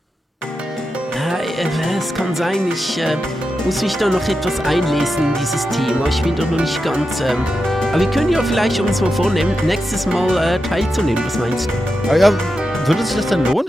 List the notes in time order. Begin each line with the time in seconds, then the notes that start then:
0.41 C3 D#3 A#3 C4 G4, high conga, high timbale, claves, maracas
0.59 D#4, high conga, high timbale
0.76 C3 D#3 A#3 C4 G4, high conga, maracas
0.94 A#3 C4 G4 C5, high timbale, maracas
1.12 muted steel-string acoustic guitar stroke, high conga, high timbale, claves, maracas
1.30 A#3 C4 D#4 G4, high conga
1.47 D#3 A#3 C4 G4, high conga, high timbale, maracas
1.65 D#3 A#3 C4 F4 G4, high conga, high timbale, claves, maracas
1.82 F2 C3 D#3 G#3 C4 F4, high conga, maracas
2.00 high conga, high timbale, maracas
2.18 F2 C3 D#3 G#3 C4 F4, high conga, high timbale, claves, maracas
2.36 D#3 G#3 C4 F4, high conga, maracas
2.53 muted steel-string acoustic guitar stroke, high conga, high timbale, maracas
2.71 D#3 G#3 C4 D#4 F4, high conga, high timbale, claves, maracas
2.88 D#3 G#3 C4 F4, high conga, low timbale, maracas
3.05 C3 D#3 G#3 C4 F4, high conga, high timbale, maracas
3.23 C2 C3 D#3 G3 C4 G4, high bongo, high conga, high timbale, claves, maracas
3.41 C5, high bongo, high conga, high timbale
3.58 C3 D#3 G3 C4 D#4 G4, high bongo, high conga, maracas
3.76 C2 G3 C4 D#4 G4, high conga, high timbale, maracas
3.94 F4, muted steel-string acoustic guitar stroke, high bongo, high conga, high timbale, claves, maracas
4.11 G3 C4 D#4 G4, high bongo, high conga, maracas
4.29 D#3 G3 C4 G4, high bongo, low bongo, high conga, high timbale, maracas
4.47 D#3 G3 C4 G4, high bongo, high conga, high timbale, claves, maracas
4.55 C2
4.64 A#1 D3 G3 D4 F4 G4, high bongo, high conga, maracas
4.82 F4, high bongo, high conga, high timbale, maracas
5.00 D3 G3 D4 F4, high bongo, high conga, high timbale, claves, maracas
5.17 A#1 G3 D4 F4 G4, high conga, maracas
5.35 G4, muted steel-string acoustic guitar stroke, high bongo, high conga, high timbale, maracas
5.53 G3 D4 F4, high bongo, high conga, high timbale, claves
5.70 D3 G3 D4 F4 A#4, high bongo, low bongo, high conga, low timbale, maracas
5.88 G3 D4 F4 A4, high bongo, high conga, high timbale, maracas
5.96 C2
6.05 D2 D3 A3 C4 F#4, high bongo, high conga, high timbale, claves, maracas
6.23 D5, high bongo, high conga, high timbale
6.40 D3 A3 C4 F#4, high bongo, high conga, maracas
6.58 D2 A3 C4 D4 F#4, high timbale, maracas
6.76 E4, muted steel-string acoustic guitar stroke, high bongo, high conga, high timbale, claves, maracas
6.93 A3 C4 D4 F#4, high bongo, high conga, maracas
7.10 D3 A3 C4 F#4, high bongo, low bongo, high conga, high timbale, maracas
7.28 A3 C4 F4 F#4 B4, high bongo, high conga, high timbale, claves, maracas
7.38 D2
7.46 G1 B2 D3 G3 B3 D4 G4, high bongo, high conga, maracas
7.63 G4, high bongo, high conga, high timbale, maracas
7.81 B2 D3 G3 B3 G4, high bongo, high conga, high timbale, claves, maracas
7.93 high timbale
7.99 G1 G3 B3 G4 B4, high bongo, high conga, maracas
8.05 low timbale
8.17 muted steel-string acoustic guitar stroke, low bongo, high conga, low timbale, maracas
8.29 low timbale
8.34 G3 B3 D4 G4, low bongo, high conga, claves, maracas
8.40 low timbale
8.52 B1 D3 G3 B3 G4, low bongo, high conga, low timbale, maracas
8.64 low timbale
8.69 G1 D3 G3 B3 G4 C5, low bongo, high conga, maracas
8.76 low timbale
8.87 G1 C3 G3 C4 D4 G4, high bongo, high conga, high timbale, claves, maracas
9.05 C5, high bongo, high conga, high timbale
9.23 C3 G3 C4 D4 G4, high bongo, high conga, maracas
9.40 G1 C4 D4 G4, high conga, high timbale, maracas
9.58 muted steel-string acoustic guitar stroke, high bongo, high conga, high timbale, claves, maracas
9.75 C4 D4 G4, high bongo, high conga, maracas
9.93 G3 C4 D4 G4, high bongo, low bongo, high conga, high timbale, maracas
10.10 G3 C4 D4 G4 A4, high bongo, high conga, high timbale, claves, maracas
10.19 G1
10.28 D2 D3 A3 D4 F#4, high bongo, high conga, maracas
10.46 high bongo, high conga, high timbale
10.63 D3 A3 D4 F#4, high bongo, high conga, high timbale, claves, maracas
10.80 D2 A3 D4 F#4 A4, high conga, maracas
10.99 muted steel-string acoustic guitar stroke, high bongo, high conga, high timbale, maracas
11.16 A3 D4 F#4, high bongo, high conga, high timbale, claves, maracas
11.34 D3 A3 D4 F#4, high bongo, low bongo, high conga, maracas
11.51 A3 D4 F#4 B4, high bongo, high conga, high timbale, maracas
11.60 D2
11.69 G1 B2 D3 G3 B3 G4, high bongo, high conga, high timbale, claves, maracas
11.87 D5, high bongo, high conga, high timbale, maracas
12.04 B2 D3 G3 B3 G4, high bongo, high conga, maracas
12.21 G1 G3 B3 D4 D#4 G4, high conga, high timbale, maracas
12.39 F4, muted steel-string acoustic guitar stroke, high bongo, high conga, high timbale, claves, maracas
12.57 G3 B3 D#4 G4, high bongo, high conga
12.74 D3 G3 B3 G4, high bongo, low bongo, high timbale, maracas
12.92 D3 G3 B3 D4 G4, high bongo, high conga, high timbale, claves, maracas
13.01 B1
13.10 C2 C3 D#3 G3 C4 G4, high bongo, high conga, maracas
13.27 high bongo, high conga, high timbale
13.45 C3 D#3 G3 C4 D#4 G4, high bongo, high conga, high timbale, claves, maracas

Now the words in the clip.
Ja, äh, es kann sein, ich äh, muss mich da noch etwas einlesen in dieses Thema. Ich bin doch noch nicht ganz. Ähm, aber wir können ja vielleicht uns mal vornehmen, nächstes Mal äh, teilzunehmen. Was meinst du? Aber ja, würde sich das denn lohnen?